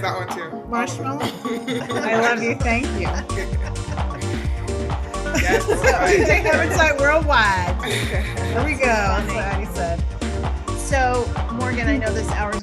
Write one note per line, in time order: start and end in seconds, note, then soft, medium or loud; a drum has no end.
0.00 2.56 G#3 medium
0.00 2.56 C#4 medium
0.00 0.74 F4 medium
0.00 2.56 A#4 medium
0.06 0.13 A#2 medium
0.18 0.24 A#2 medium
0.29 0.43 A#3 medium
0.29 clap loud
0.41 0.51 C#3 medium
0.41 high woodblock medium
0.52 0.59 A#3 medium
0.52 0.60 C#4 medium
0.52 0.60 G#4 medium
0.52 0.60 A#4 medium
0.52 0.60 F5 loud
0.64 0.70 A#1 medium
0.76 2.58 G5 medium
0.87 0.97 A#2 medium
0.99 1.12 A#2 medium
0.99 1.09 C#4 medium
0.99 1.09 G#4 medium
0.99 1.09 A#4 medium
0.99 1.09 F5 loud
1.10 1.20 C#3 medium
1.10 1.17 C#4 medium
1.10 1.17 G#4 medium
1.10 1.17 A#4 medium
1.10 1.17 F5 medium
1.22 1.26 A#2 loud
1.22 clap loud
1.33 1.37 F3 medium
1.45 1.51 A#3 medium
1.45 1.56 C#4 medium
1.45 1.56 G#4 medium
1.45 1.56 A#4 medium
1.45 1.56 F5 loud
1.45 high woodblock medium
1.56 1.69 A#3 medium
1.68 1.77 A#2 loud
1.79 1.86 C#3 medium
1.91 1.97 A#2 medium
1.91 2.23 C#4 medium
1.91 2.23 G#4 medium
1.91 2.23 A#4 medium
1.91 2.23 F5 loud
1.91 high woodblock medium
2.03 2.09 A#3 loud
2.03 clap soft
2.14 2.20 C3 medium
2.14 clap loud
2.26 2.39 A#3 medium
2.26 2.33 C#4 medium
2.26 2.33 G#4 medium
2.26 2.33 A#4 medium
2.26 2.33 D#5 medium
2.37 2.44 A#2 medium
2.37 2.44 C#4 medium
2.37 2.44 G#4 medium
2.37 2.44 A#4 medium
2.37 2.44 F5 medium
2.49 2.55 A#2 medium
2.60 2.68 G1 loud
2.60 2.64 G2 loud
2.60 6.26 G3 medium
2.60 6.26 D4 medium
2.60 6.26 F4 medium
2.60 12.59 A#4 medium
2.60 kick loud
2.60 crash loud
2.60 cabasa soft
2.72 2.79 G1 medium
2.72 2.78 G2 medium
2.72 cabasa soft
2.83 3.23 D2 loud
2.83 2.93 A#3 loud
2.83 2.93 F4 medium
2.83 2.93 G4 medium
2.83 2.93 D5 loud
2.83 snare medium
2.83 open hi-hat loud
2.83 ride medium
2.83 cabasa medium
2.95 3.01 G2 medium
2.95 3.02 A#3 medium
2.95 3.02 F4 medium
2.95 3.02 G4 medium
2.95 3.02 D5 medium
2.95 snare soft
2.95 cabasa soft
3.06 3.10 G3 medium
3.06 kick loud
3.06 clap loud
3.06 cabasa soft
3.18 cabasa soft
3.29 3.80 G1 loud
3.29 3.36 G2 loud
3.29 3.41 A#3 medium
3.29 3.41 F4 medium
3.29 3.41 G4 medium
3.29 3.41 D5 loud
3.29 open hi-hat loud
3.29 ride medium
3.29 cabasa medium
3.29 high woodblock medium
3.41 cabasa soft
3.52 3.56 D3 medium
3.52 kick loud
3.52 cabasa soft
3.64 3.74 G2 medium
3.64 cabasa soft
3.76 3.82 G2 medium
3.76 open hi-hat loud
3.76 ride medium
3.76 cabasa medium
3.87 3.94 D2 loud
3.87 3.94 G2 medium
3.87 cabasa soft
3.99 4.12 G3 medium
3.99 kick loud
3.99 clap loud
3.99 cabasa soft
4.10 4.20 A#2 medium
4.10 cabasa soft
4.10 high woodblock medium
4.22 4.36 G2 medium
4.22 4.28 G3 medium
4.22 4.29 A#3 medium
4.22 4.29 F4 medium
4.22 4.29 G4 medium
4.22 4.29 D5 loud
4.22 open hi-hat loud
4.22 ride medium
4.22 cabasa medium
4.33 4.40 G1 medium
4.33 kick medium
4.33 snare medium
4.33 cabasa soft
4.45 4.52 G1 loud
4.45 kick loud
4.45 cabasa soft
4.56 4.64 G1 medium
4.56 4.66 G2 medium
4.56 cabasa soft
4.68 5.07 D2 medium
4.68 4.81 G2 medium
4.68 4.78 A#3 loud
4.68 4.78 F4 medium
4.68 4.78 G4 medium
4.68 4.78 D5 loud
4.68 open hi-hat loud
4.68 ride medium
4.68 cabasa medium
4.79 4.89 A#2 medium
4.79 4.86 A#3 medium
4.79 4.86 F4 medium
4.79 4.86 G4 medium
4.79 4.86 D5 medium
4.79 snare soft
4.79 cabasa soft
4.91 4.95 G2 loud
4.91 kick loud
4.91 clap loud
4.91 cabasa soft
5.03 5.06 D3 medium
5.03 cabasa soft
5.14 5.65 G1 loud
5.14 5.20 G3 medium
5.14 5.25 A#3 loud
5.14 5.25 F4 medium
5.14 5.25 G4 medium
5.14 5.25 D5 loud
5.14 open hi-hat loud
5.14 ride medium
5.14 cabasa medium
5.14 high woodblock medium
5.26 5.39 G3 medium
5.26 5.33 D4 medium
5.26 cabasa soft
5.37 5.47 G2 loud
5.37 5.45 D4 medium
5.37 kick loud
5.37 cabasa soft
5.49 5.62 A#2 medium
5.49 snare medium
5.49 cabasa soft
5.60 5.74 G2 medium
5.60 open hi-hat loud
5.60 ride medium
5.60 cabasa medium
5.60 high woodblock medium
5.72 5.79 G1 loud
5.72 5.81 A#2 medium
5.72 clap soft
5.72 cabasa soft
5.83 5.93 A#3 medium
5.83 kick loud
5.83 clap loud
5.83 cabasa soft
5.95 6.02 F1 loud
5.95 6.20 D3 medium
5.95 cabasa soft
6.06 6.14 A#1 loud
6.06 6.13 A#3 medium
6.06 6.13 F4 medium
6.06 6.13 G4 medium
6.06 6.13 D5 loud
6.06 open hi-hat loud
6.06 ride medium
6.06 cabasa medium
6.18 6.25 G2 loud
6.18 6.22 G3 loud
6.18 kick medium
6.18 cabasa soft
6.29 6.37 A#1 loud
6.29 6.33 A#2 loud
6.29 9.95 G#3 medium
6.29 9.95 C#4 medium
6.29 8.12 F4 medium
6.29 kick loud
6.29 cabasa soft
6.41 6.48 A#1 medium
6.41 6.47 A#2 medium
6.41 cabasa soft
6.52 6.92 F2 medium
6.52 6.62 C#4 loud
6.52 6.62 G#4 medium
6.52 6.62 A#4 medium
6.52 6.62 F5 loud
6.52 snare medium
6.52 open hi-hat loud
6.52 ride medium
6.52 cabasa medium
6.64 6.70 A#2 medium
6.64 6.71 C#4 medium
6.64 6.71 G#4 medium
6.64 6.71 A#4 medium
6.64 6.71 F5 medium
6.64 snare soft
6.64 cabasa soft
6.76 6.79 A#3 medium
6.76 kick loud
6.76 clap loud
6.76 cabasa soft
6.87 cabasa soft
6.99 7.49 A#1 loud
6.99 7.05 A#2 loud
6.99 7.10 C#4 loud
6.99 7.10 G#4 medium
6.99 7.10 A#4 medium
6.99 7.10 F5 loud
6.99 open hi-hat loud
6.99 ride medium
6.99 cabasa medium
6.99 high woodblock medium
7.10 cabasa soft
7.22 7.26 F3 medium
7.22 kick loud
7.22 cabasa soft
7.33 7.43 A#2 medium
7.33 cabasa soft
7.45 7.51 A#2 medium
7.45 open hi-hat loud
7.45 ride medium
7.45 cabasa medium
7.56 7.64 F2 loud
7.56 7.63 A#2 medium
7.56 cabasa soft
7.68 7.81 A#3 medium
7.68 kick loud
7.68 clap loud
7.68 cabasa soft
7.80 7.89 C#3 medium
7.80 cabasa soft
7.80 high woodblock medium
7.91 8.05 A#2 medium
7.91 7.97 A#3 medium
7.91 7.98 C#4 medium
7.91 7.98 G#4 medium
7.91 7.98 A#4 medium
7.91 7.98 F5 loud
7.91 open hi-hat loud
7.91 ride medium
7.91 cabasa medium
8.03 8.09 A#1 medium
8.03 kick medium
8.03 snare medium
8.03 cabasa soft
8.14 8.21 A#1 loud
8.14 9.97 D#4 medium
8.14 kick loud
8.14 cabasa soft
8.26 8.33 A#1 medium
8.26 8.35 A#2 medium
8.26 cabasa soft
8.37 8.76 F2 loud
8.37 8.50 A#2 medium
8.37 8.47 C#4 loud
8.37 8.47 G#4 medium
8.37 8.47 A#4 medium
8.37 8.47 F5 loud
8.37 open hi-hat loud
8.37 ride medium
8.37 cabasa medium
8.49 8.58 C#3 medium
8.49 8.56 C#4 medium
8.49 8.56 G#4 medium
8.49 8.56 A#4 medium
8.49 8.56 F5 medium
8.49 snare soft
8.49 cabasa soft
8.60 8.64 A#2 loud
8.60 kick loud
8.60 clap loud
8.60 cabasa soft
8.72 8.76 F3 medium
8.72 cabasa soft
8.83 9.34 A#1 loud
8.83 8.90 A#3 medium
8.83 8.95 C#4 loud
8.83 8.95 G#4 medium
8.83 8.95 A#4 medium
8.83 8.95 F5 loud
8.83 open hi-hat loud
8.83 ride medium
8.83 cabasa medium
8.83 high woodblock medium
8.95 9.08 A#3 medium
8.95 cabasa soft
9.06 9.16 A#2 loud
9.06 kick loud
9.06 cabasa soft
9.18 9.31 C#3 medium
9.18 snare medium
9.18 cabasa soft
9.29 9.43 A#2 medium
9.29 open hi-hat loud
9.29 ride medium
9.29 cabasa medium
9.29 high woodblock medium
9.41 9.48 A#1 loud
9.41 9.50 C#3 medium
9.41 clap soft
9.41 cabasa soft
9.52 9.62 C#4 medium
9.52 kick loud
9.52 clap loud
9.52 cabasa soft
9.64 9.71 G#1 loud
9.64 9.89 F3 medium
9.64 cabasa soft
9.75 9.83 C#2 loud
9.75 9.83 C#4 loud
9.75 9.83 G#4 medium
9.75 9.83 A#4 medium
9.75 9.83 F5 loud
9.75 open hi-hat loud
9.75 ride medium
9.75 cabasa medium
9.87 9.94 A#2 loud
9.87 9.91 A#3 loud
9.87 kick medium
9.87 cabasa soft
9.98 10.06 G1 loud
9.98 10.02 G2 loud
9.98 12.59 G3 medium
9.98 12.59 D4 medium
9.98 11.81 F4 medium
9.98 kick loud
9.98 cabasa soft
10.10 10.17 G1 medium
10.10 10.17 G2 medium
10.10 cabasa soft
10.22 10.61 D2 loud
10.22 10.32 A#3 loud
10.22 10.32 F4 medium
10.22 10.32 G4 medium
10.22 10.32 D5 loud
10.22 snare medium
10.22 open hi-hat loud
10.22 ride medium
10.22 cabasa medium
10.33 10.40 G2 medium
10.33 10.40 A#3 medium
10.33 10.40 F4 medium
10.33 10.40 G4 medium
10.33 10.40 D5 medium
10.33 snare soft
10.33 cabasa soft
10.45 10.49 G3 medium
10.45 kick loud
10.45 clap loud
10.45 cabasa soft
10.56 cabasa soft
10.68 11.19 G1 loud
10.68 10.74 G2 loud
10.68 10.79 A#3 loud
10.68 10.79 F4 medium
10.68 10.79 G4 medium
10.68 10.79 D5 loud
10.68 open hi-hat loud
10.68 ride medium
10.68 cabasa medium
10.68 high woodblock medium
10.80 cabasa soft
10.91 10.95 D3 medium
10.91 kick loud
10.91 cabasa soft
11.03 11.12 G2 medium
11.03 cabasa soft
11.14 11.20 G2 medium
11.14 open hi-hat loud
11.14 ride medium
11.14 cabasa medium
11.26 11.33 D2 loud
11.26 11.32 G2 medium
11.26 cabasa soft
11.37 11.50 G3 medium
11.37 kick loud
11.37 clap loud
11.37 cabasa soft
11.49 11.58 A#2 medium
11.49 cabasa soft
11.49 high woodblock medium
11.60 11.75 G2 medium
11.60 11.67 G3 medium
11.60 11.67 A#3 medium
11.60 11.67 F4 medium
11.60 11.67 G4 medium
11.60 11.67 D5 loud
11.60 open hi-hat loud
11.60 ride medium
11.60 cabasa medium
11.72 11.78 G1 medium
11.72 kick medium
11.72 snare medium
11.72 cabasa soft
11.83 11.91 G1 loud
11.83 12.59 G4 medium
11.83 kick loud
11.83 cabasa soft
11.95 12.02 G1 medium
11.95 12.04 G2 medium
11.95 cabasa soft
12.06 12.46 D2 loud
12.06 12.20 G2 medium
12.06 12.16 A#3 loud
12.06 12.16 F4 medium
12.06 12.16 G4 medium
12.06 12.16 D5 loud
12.06 open hi-hat loud
12.06 ride medium
12.06 cabasa medium
12.18 12.27 A#2 medium
12.18 12.25 A#3 medium
12.18 12.25 F4 medium
12.18 12.25 G4 medium
12.18 12.25 D5 medium
12.18 snare soft
12.18 cabasa soft
12.29 12.33 G2 loud
12.29 kick loud
12.29 clap loud
12.29 cabasa soft
12.41 12.45 D3 medium
12.41 cabasa soft
12.53 12.59 G1 loud
12.53 12.59 G3 medium
12.53 12.59 A#3 medium
12.53 12.59 F4 medium
12.53 12.59 G4 medium
12.53 12.59 D5 loud
12.53 open hi-hat loud
12.53 ride medium
12.53 cabasa medium
12.53 high woodblock medium